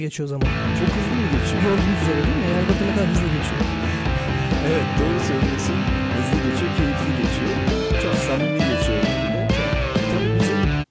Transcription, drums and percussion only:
0.41 kick loud
0.41 floor tom medium
0.65 floor tom medium
0.87 kick loud
0.87 snare loud
0.87 floor tom medium
1.11 floor tom medium
1.33 kick loud
1.33 floor tom medium
1.56 floor tom medium
1.78 kick loud
1.78 snare loud
1.78 floor tom medium
2.02 floor tom medium
2.24 kick loud
2.24 floor tom medium
2.48 floor tom medium
2.69 kick loud
2.69 snare loud
2.69 floor tom medium
2.91 floor tom medium
3.15 kick loud
3.15 floor tom medium
3.39 floor tom medium
3.60 kick loud
3.60 snare loud
3.60 floor tom medium
3.83 floor tom medium
4.05 kick loud
4.05 floor tom medium
4.28 floor tom medium
4.51 kick loud
4.51 snare loud
4.51 floor tom medium
4.75 floor tom medium
4.97 kick loud
4.97 floor tom medium
5.21 floor tom medium
5.42 kick loud
5.42 snare loud
5.42 floor tom medium
5.65 floor tom medium
5.87 kick loud
5.87 floor tom medium
6.11 floor tom medium
6.32 kick loud
6.32 snare loud
6.32 floor tom medium
6.57 floor tom medium
6.78 kick loud
6.78 floor tom medium
7.01 floor tom medium
7.23 kick loud
7.23 snare loud
7.23 floor tom medium
7.45 snare medium
7.56 floor tom medium
7.67 kick loud
7.67 snare loud
7.67 crash loud
7.91 kick loud
8.13 snare loud
8.13 open hi-hat medium
8.59 snare loud
8.59 open hi-hat medium
8.82 kick loud
9.03 snare loud
9.03 open hi-hat medium
9.49 kick loud
9.49 snare loud
9.49 open hi-hat medium
9.73 kick loud
9.95 snare loud
9.95 open hi-hat medium
10.40 snare loud
10.40 open hi-hat medium
10.63 kick medium

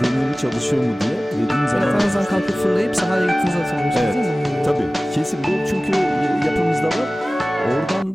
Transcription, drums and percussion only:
0.04 snare loud
0.04 closed hi-hat medium
0.33 kick medium
0.33 closed hi-hat medium
0.52 kick loud
0.52 closed hi-hat medium
0.82 closed hi-hat medium
1.01 snare loud
1.01 closed hi-hat medium
1.31 closed hi-hat medium
1.50 kick loud
1.50 closed hi-hat medium
1.80 closed hi-hat medium
1.99 snare loud
1.99 closed hi-hat medium
2.30 closed hi-hat medium
2.48 kick loud
2.48 closed hi-hat medium
2.79 closed hi-hat medium
2.98 snare loud
2.98 closed hi-hat medium
3.28 closed hi-hat medium
3.46 kick loud
3.46 closed hi-hat medium
3.77 closed hi-hat medium
3.96 snare loud
3.96 closed hi-hat medium
4.26 closed hi-hat medium
4.45 kick loud
4.45 closed hi-hat medium
4.75 closed hi-hat medium
4.94 snare loud
4.94 closed hi-hat medium
5.25 closed hi-hat medium
5.44 kick loud
5.44 closed hi-hat medium
5.74 closed hi-hat medium
5.93 snare loud
5.93 closed hi-hat medium
6.23 closed hi-hat medium
6.42 kick loud
6.42 closed hi-hat medium
6.72 closed hi-hat medium
6.91 snare loud
6.91 closed hi-hat medium
7.21 closed hi-hat medium
7.40 kick loud
7.40 closed hi-hat medium
7.70 closed hi-hat medium
7.89 snare loud
7.89 closed hi-hat medium

